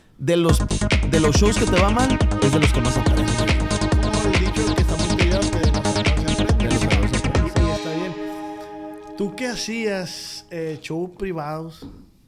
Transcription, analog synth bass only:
0, 0, Header, 1, 2, 480
1, 0, Start_track
1, 0, Tempo, 428571
1, 551, Time_signature, 4, 2, 24, 8
1, 12747, End_track
2, 0, Start_track
2, 0, Title_t, "Analog synth bass"
2, 0, Program_c, 0, 38
2, 671, Note_on_c, 0, 32, 86
2, 743, Note_off_c, 0, 32, 0
2, 790, Note_on_c, 0, 32, 99
2, 863, Note_off_c, 0, 32, 0
2, 911, Note_on_c, 0, 32, 90
2, 983, Note_off_c, 0, 32, 0
2, 1151, Note_on_c, 0, 32, 85
2, 1223, Note_off_c, 0, 32, 0
2, 1271, Note_on_c, 0, 32, 98
2, 1343, Note_off_c, 0, 32, 0
2, 1391, Note_on_c, 0, 32, 97
2, 1463, Note_off_c, 0, 32, 0
2, 1631, Note_on_c, 0, 32, 88
2, 1703, Note_off_c, 0, 32, 0
2, 1750, Note_on_c, 0, 32, 102
2, 1823, Note_off_c, 0, 32, 0
2, 1871, Note_on_c, 0, 32, 90
2, 1943, Note_off_c, 0, 32, 0
2, 2111, Note_on_c, 0, 32, 93
2, 2183, Note_off_c, 0, 32, 0
2, 2231, Note_on_c, 0, 32, 97
2, 2303, Note_off_c, 0, 32, 0
2, 2350, Note_on_c, 0, 32, 93
2, 2423, Note_off_c, 0, 32, 0
2, 2591, Note_on_c, 0, 44, 89
2, 2663, Note_off_c, 0, 44, 0
2, 2711, Note_on_c, 0, 44, 104
2, 2783, Note_off_c, 0, 44, 0
2, 2831, Note_on_c, 0, 44, 89
2, 2903, Note_off_c, 0, 44, 0
2, 3071, Note_on_c, 0, 32, 89
2, 3143, Note_off_c, 0, 32, 0
2, 3191, Note_on_c, 0, 27, 102
2, 3263, Note_off_c, 0, 27, 0
2, 3311, Note_on_c, 0, 32, 101
2, 3383, Note_off_c, 0, 32, 0
2, 3551, Note_on_c, 0, 32, 84
2, 3623, Note_off_c, 0, 32, 0
2, 3671, Note_on_c, 0, 32, 100
2, 3743, Note_off_c, 0, 32, 0
2, 3791, Note_on_c, 0, 32, 94
2, 3863, Note_off_c, 0, 32, 0
2, 4031, Note_on_c, 0, 32, 92
2, 4103, Note_off_c, 0, 32, 0
2, 4151, Note_on_c, 0, 32, 99
2, 4223, Note_off_c, 0, 32, 0
2, 4271, Note_on_c, 0, 32, 98
2, 4343, Note_off_c, 0, 32, 0
2, 4511, Note_on_c, 0, 32, 91
2, 4583, Note_off_c, 0, 32, 0
2, 4631, Note_on_c, 0, 32, 100
2, 4703, Note_off_c, 0, 32, 0
2, 4751, Note_on_c, 0, 32, 90
2, 4823, Note_off_c, 0, 32, 0
2, 4991, Note_on_c, 0, 32, 90
2, 5063, Note_off_c, 0, 32, 0
2, 5111, Note_on_c, 0, 32, 101
2, 5183, Note_off_c, 0, 32, 0
2, 5231, Note_on_c, 0, 32, 96
2, 5303, Note_off_c, 0, 32, 0
2, 5471, Note_on_c, 0, 32, 87
2, 5543, Note_off_c, 0, 32, 0
2, 5591, Note_on_c, 0, 32, 106
2, 5663, Note_off_c, 0, 32, 0
2, 5711, Note_on_c, 0, 32, 89
2, 5783, Note_off_c, 0, 32, 0
2, 5950, Note_on_c, 0, 32, 90
2, 6023, Note_off_c, 0, 32, 0
2, 6071, Note_on_c, 0, 32, 94
2, 6143, Note_off_c, 0, 32, 0
2, 6190, Note_on_c, 0, 32, 92
2, 6263, Note_off_c, 0, 32, 0
2, 6430, Note_on_c, 0, 44, 91
2, 6503, Note_off_c, 0, 44, 0
2, 6551, Note_on_c, 0, 44, 107
2, 6623, Note_off_c, 0, 44, 0
2, 6671, Note_on_c, 0, 44, 91
2, 6743, Note_off_c, 0, 44, 0
2, 6911, Note_on_c, 0, 32, 87
2, 6983, Note_off_c, 0, 32, 0
2, 7031, Note_on_c, 0, 27, 104
2, 7103, Note_off_c, 0, 27, 0
2, 7150, Note_on_c, 0, 32, 99
2, 7223, Note_off_c, 0, 32, 0
2, 7390, Note_on_c, 0, 32, 89
2, 7463, Note_off_c, 0, 32, 0
2, 7510, Note_on_c, 0, 32, 103
2, 7583, Note_off_c, 0, 32, 0
2, 7630, Note_on_c, 0, 32, 91
2, 7703, Note_off_c, 0, 32, 0
2, 7870, Note_on_c, 0, 32, 91
2, 7943, Note_off_c, 0, 32, 0
2, 7990, Note_on_c, 0, 32, 98
2, 8063, Note_off_c, 0, 32, 0
2, 8111, Note_on_c, 0, 32, 97
2, 8183, Note_off_c, 0, 32, 0
2, 8230, Note_on_c, 0, 32, 100
2, 8364, Note_off_c, 0, 32, 0
2, 8471, Note_on_c, 0, 32, 97
2, 8694, Note_off_c, 0, 32, 0
2, 12747, End_track
0, 0, End_of_file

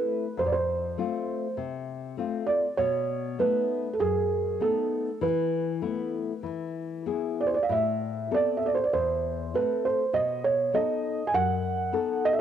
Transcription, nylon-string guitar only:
0, 0, Header, 1, 2, 480
1, 0, Start_track
1, 0, Tempo, 604230
1, 296, Time_signature, 4, 2, 24, 8
1, 4131, Tempo, 620476
1, 7011, Tempo, 602410
1, 9784, End_track
2, 0, Start_track
2, 0, Title_t, "Nylon-string guitar"
2, 0, Program_c, 0, 24
2, 0, Note_on_c, 0, 57, 48
2, 0, Note_on_c, 0, 60, 40
2, 0, Note_on_c, 0, 64, 46
2, 197, Note_off_c, 0, 57, 0
2, 200, Note_off_c, 0, 60, 0
2, 202, Note_off_c, 0, 64, 0
2, 296, Note_on_c, 0, 41, 66
2, 761, Note_off_c, 0, 41, 0
2, 776, Note_on_c, 0, 57, 46
2, 781, Note_on_c, 0, 60, 40
2, 785, Note_on_c, 0, 65, 53
2, 1155, Note_off_c, 0, 57, 0
2, 1158, Note_off_c, 0, 60, 0
2, 1160, Note_off_c, 0, 65, 0
2, 1249, Note_on_c, 0, 48, 58
2, 1710, Note_off_c, 0, 48, 0
2, 1725, Note_on_c, 0, 57, 47
2, 1731, Note_on_c, 0, 60, 48
2, 1738, Note_on_c, 0, 65, 55
2, 2107, Note_off_c, 0, 57, 0
2, 2112, Note_off_c, 0, 60, 0
2, 2114, Note_off_c, 0, 65, 0
2, 2210, Note_on_c, 0, 47, 73
2, 2677, Note_off_c, 0, 47, 0
2, 2691, Note_on_c, 0, 57, 50
2, 2695, Note_on_c, 0, 63, 52
2, 2698, Note_on_c, 0, 59, 47
2, 3076, Note_off_c, 0, 57, 0
2, 3079, Note_off_c, 0, 59, 0
2, 3079, Note_off_c, 0, 63, 0
2, 3173, Note_on_c, 0, 42, 63
2, 3638, Note_off_c, 0, 42, 0
2, 3654, Note_on_c, 0, 57, 48
2, 3660, Note_on_c, 0, 63, 56
2, 3661, Note_on_c, 0, 59, 49
2, 4039, Note_off_c, 0, 57, 0
2, 4041, Note_off_c, 0, 59, 0
2, 4042, Note_off_c, 0, 63, 0
2, 4140, Note_on_c, 0, 52, 73
2, 4596, Note_off_c, 0, 52, 0
2, 4607, Note_on_c, 0, 57, 50
2, 4610, Note_on_c, 0, 59, 43
2, 4615, Note_on_c, 0, 64, 50
2, 4992, Note_off_c, 0, 57, 0
2, 4992, Note_off_c, 0, 59, 0
2, 4996, Note_off_c, 0, 64, 0
2, 5082, Note_on_c, 0, 52, 59
2, 5555, Note_off_c, 0, 52, 0
2, 5570, Note_on_c, 0, 59, 48
2, 5573, Note_on_c, 0, 64, 41
2, 5577, Note_on_c, 0, 68, 45
2, 5960, Note_off_c, 0, 59, 0
2, 5961, Note_off_c, 0, 64, 0
2, 5964, Note_off_c, 0, 68, 0
2, 6059, Note_on_c, 0, 45, 72
2, 6525, Note_off_c, 0, 45, 0
2, 6538, Note_on_c, 0, 60, 44
2, 6540, Note_on_c, 0, 59, 41
2, 6542, Note_on_c, 0, 69, 51
2, 6918, Note_off_c, 0, 59, 0
2, 6918, Note_off_c, 0, 60, 0
2, 6920, Note_off_c, 0, 69, 0
2, 7018, Note_on_c, 0, 40, 65
2, 7486, Note_off_c, 0, 40, 0
2, 7502, Note_on_c, 0, 57, 47
2, 7505, Note_on_c, 0, 60, 48
2, 7508, Note_on_c, 0, 69, 55
2, 7884, Note_off_c, 0, 57, 0
2, 7886, Note_off_c, 0, 60, 0
2, 7887, Note_off_c, 0, 69, 0
2, 7975, Note_on_c, 0, 47, 69
2, 8441, Note_off_c, 0, 47, 0
2, 8456, Note_on_c, 0, 59, 48
2, 8460, Note_on_c, 0, 63, 47
2, 8461, Note_on_c, 0, 69, 50
2, 8839, Note_off_c, 0, 59, 0
2, 8840, Note_off_c, 0, 63, 0
2, 8842, Note_off_c, 0, 69, 0
2, 8932, Note_on_c, 0, 42, 61
2, 9396, Note_off_c, 0, 42, 0
2, 9403, Note_on_c, 0, 59, 52
2, 9409, Note_on_c, 0, 63, 46
2, 9412, Note_on_c, 0, 69, 58
2, 9784, Note_off_c, 0, 59, 0
2, 9784, Note_off_c, 0, 63, 0
2, 9784, Note_off_c, 0, 69, 0
2, 9784, End_track
0, 0, End_of_file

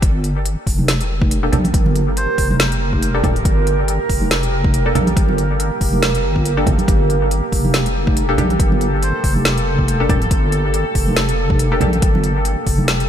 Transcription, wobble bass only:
0, 0, Header, 1, 2, 480
1, 0, Start_track
1, 0, Key_signature, -2, "minor"
1, 0, Tempo, 428571
1, 27, Time_signature, 4, 2, 24, 8
1, 14656, End_track
2, 0, Start_track
2, 0, Title_t, "Wobble bass"
2, 0, Program_c, 0, 39
2, 27, Note_on_c, 0, 31, 100
2, 625, Note_off_c, 0, 31, 0
2, 746, Note_on_c, 0, 29, 96
2, 1693, Note_off_c, 0, 29, 0
2, 1709, Note_on_c, 0, 34, 92
2, 1931, Note_off_c, 0, 34, 0
2, 1946, Note_on_c, 0, 31, 99
2, 2544, Note_off_c, 0, 31, 0
2, 2667, Note_on_c, 0, 29, 96
2, 3613, Note_off_c, 0, 29, 0
2, 3626, Note_on_c, 0, 26, 100
2, 3850, Note_off_c, 0, 26, 0
2, 3865, Note_on_c, 0, 31, 101
2, 4464, Note_off_c, 0, 31, 0
2, 4586, Note_on_c, 0, 29, 96
2, 5533, Note_off_c, 0, 29, 0
2, 5549, Note_on_c, 0, 34, 90
2, 5771, Note_off_c, 0, 34, 0
2, 5787, Note_on_c, 0, 31, 98
2, 6385, Note_off_c, 0, 31, 0
2, 6507, Note_on_c, 0, 29, 97
2, 6987, Note_on_c, 0, 31, 88
2, 7004, Note_off_c, 0, 29, 0
2, 7453, Note_off_c, 0, 31, 0
2, 7466, Note_on_c, 0, 31, 89
2, 7591, Note_off_c, 0, 31, 0
2, 7706, Note_on_c, 0, 31, 102
2, 8304, Note_off_c, 0, 31, 0
2, 8425, Note_on_c, 0, 29, 97
2, 9373, Note_off_c, 0, 29, 0
2, 9386, Note_on_c, 0, 34, 90
2, 9610, Note_off_c, 0, 34, 0
2, 9626, Note_on_c, 0, 31, 101
2, 10224, Note_off_c, 0, 31, 0
2, 10347, Note_on_c, 0, 29, 98
2, 11293, Note_off_c, 0, 29, 0
2, 11307, Note_on_c, 0, 26, 101
2, 11530, Note_off_c, 0, 26, 0
2, 11546, Note_on_c, 0, 31, 102
2, 12144, Note_off_c, 0, 31, 0
2, 12266, Note_on_c, 0, 29, 95
2, 13213, Note_off_c, 0, 29, 0
2, 13226, Note_on_c, 0, 34, 93
2, 13450, Note_off_c, 0, 34, 0
2, 13466, Note_on_c, 0, 31, 101
2, 14064, Note_off_c, 0, 31, 0
2, 14186, Note_on_c, 0, 29, 97
2, 14656, Note_off_c, 0, 29, 0
2, 14656, End_track
0, 0, End_of_file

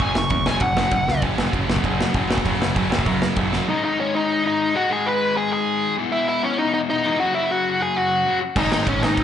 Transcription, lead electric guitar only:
0, 0, Header, 1, 2, 480
1, 0, Start_track
1, 0, Tempo, 305499
1, 16, Time_signature, 4, 2, 24, 8
1, 14505, End_track
2, 0, Start_track
2, 0, Title_t, "Lead electric guitar"
2, 0, Program_c, 0, 29
2, 35, Note_on_c, 0, 80, 103
2, 259, Note_off_c, 0, 80, 0
2, 281, Note_on_c, 0, 85, 86
2, 467, Note_off_c, 0, 85, 0
2, 486, Note_on_c, 0, 85, 98
2, 724, Note_off_c, 0, 85, 0
2, 731, Note_on_c, 0, 80, 108
2, 967, Note_off_c, 0, 80, 0
2, 981, Note_on_c, 0, 78, 102
2, 1911, Note_off_c, 0, 78, 0
2, 5793, Note_on_c, 0, 63, 80
2, 5817, Note_on_c, 0, 75, 100
2, 6008, Note_off_c, 0, 63, 0
2, 6026, Note_on_c, 0, 63, 69
2, 6027, Note_off_c, 0, 75, 0
2, 6046, Note_on_c, 0, 75, 86
2, 6245, Note_off_c, 0, 63, 0
2, 6278, Note_off_c, 0, 75, 0
2, 6281, Note_on_c, 0, 61, 66
2, 6291, Note_on_c, 0, 73, 89
2, 6493, Note_off_c, 0, 61, 0
2, 6520, Note_off_c, 0, 73, 0
2, 6521, Note_on_c, 0, 63, 82
2, 6542, Note_on_c, 0, 75, 100
2, 6956, Note_off_c, 0, 63, 0
2, 7006, Note_on_c, 0, 63, 83
2, 7013, Note_off_c, 0, 75, 0
2, 7029, Note_on_c, 0, 75, 97
2, 7438, Note_off_c, 0, 63, 0
2, 7472, Note_on_c, 0, 66, 79
2, 7487, Note_on_c, 0, 78, 100
2, 7496, Note_off_c, 0, 75, 0
2, 7688, Note_off_c, 0, 66, 0
2, 7714, Note_on_c, 0, 68, 86
2, 7718, Note_off_c, 0, 78, 0
2, 7739, Note_on_c, 0, 80, 108
2, 7929, Note_off_c, 0, 68, 0
2, 7953, Note_on_c, 0, 71, 81
2, 7975, Note_off_c, 0, 80, 0
2, 7975, Note_on_c, 0, 83, 102
2, 8391, Note_off_c, 0, 71, 0
2, 8436, Note_on_c, 0, 68, 81
2, 8437, Note_off_c, 0, 83, 0
2, 8443, Note_on_c, 0, 80, 104
2, 8649, Note_off_c, 0, 68, 0
2, 8668, Note_off_c, 0, 80, 0
2, 8671, Note_on_c, 0, 68, 83
2, 8687, Note_on_c, 0, 80, 104
2, 9333, Note_off_c, 0, 68, 0
2, 9341, Note_off_c, 0, 80, 0
2, 9620, Note_on_c, 0, 76, 108
2, 9622, Note_on_c, 0, 64, 73
2, 9839, Note_off_c, 0, 64, 0
2, 9861, Note_on_c, 0, 64, 71
2, 9865, Note_off_c, 0, 76, 0
2, 9884, Note_on_c, 0, 76, 94
2, 10081, Note_off_c, 0, 64, 0
2, 10108, Note_on_c, 0, 61, 68
2, 10116, Note_off_c, 0, 76, 0
2, 10122, Note_on_c, 0, 73, 87
2, 10325, Note_off_c, 0, 61, 0
2, 10345, Note_on_c, 0, 63, 76
2, 10350, Note_off_c, 0, 73, 0
2, 10357, Note_on_c, 0, 75, 80
2, 10564, Note_off_c, 0, 63, 0
2, 10573, Note_off_c, 0, 75, 0
2, 10584, Note_on_c, 0, 63, 76
2, 10592, Note_on_c, 0, 75, 103
2, 10662, Note_off_c, 0, 63, 0
2, 10670, Note_off_c, 0, 75, 0
2, 10835, Note_on_c, 0, 63, 77
2, 10848, Note_on_c, 0, 75, 98
2, 11273, Note_off_c, 0, 63, 0
2, 11276, Note_off_c, 0, 75, 0
2, 11306, Note_on_c, 0, 66, 79
2, 11312, Note_on_c, 0, 78, 95
2, 11525, Note_off_c, 0, 66, 0
2, 11537, Note_off_c, 0, 78, 0
2, 11543, Note_on_c, 0, 76, 89
2, 11554, Note_on_c, 0, 64, 69
2, 11767, Note_off_c, 0, 64, 0
2, 11798, Note_on_c, 0, 66, 79
2, 11807, Note_off_c, 0, 76, 0
2, 11807, Note_on_c, 0, 78, 94
2, 12235, Note_off_c, 0, 66, 0
2, 12281, Note_off_c, 0, 78, 0
2, 12287, Note_on_c, 0, 68, 78
2, 12294, Note_on_c, 0, 80, 90
2, 12496, Note_off_c, 0, 68, 0
2, 12513, Note_on_c, 0, 66, 75
2, 12516, Note_on_c, 0, 78, 86
2, 12519, Note_off_c, 0, 80, 0
2, 13173, Note_off_c, 0, 78, 0
2, 13175, Note_off_c, 0, 66, 0
2, 13480, Note_on_c, 0, 63, 78
2, 13491, Note_on_c, 0, 75, 80
2, 13693, Note_off_c, 0, 63, 0
2, 13697, Note_off_c, 0, 75, 0
2, 13716, Note_on_c, 0, 75, 82
2, 13723, Note_on_c, 0, 63, 62
2, 13933, Note_off_c, 0, 63, 0
2, 13952, Note_off_c, 0, 75, 0
2, 13952, Note_on_c, 0, 73, 89
2, 13968, Note_on_c, 0, 61, 70
2, 14176, Note_off_c, 0, 61, 0
2, 14198, Note_off_c, 0, 73, 0
2, 14198, Note_on_c, 0, 75, 97
2, 14208, Note_on_c, 0, 63, 78
2, 14505, Note_off_c, 0, 63, 0
2, 14505, Note_off_c, 0, 75, 0
2, 14505, End_track
0, 0, End_of_file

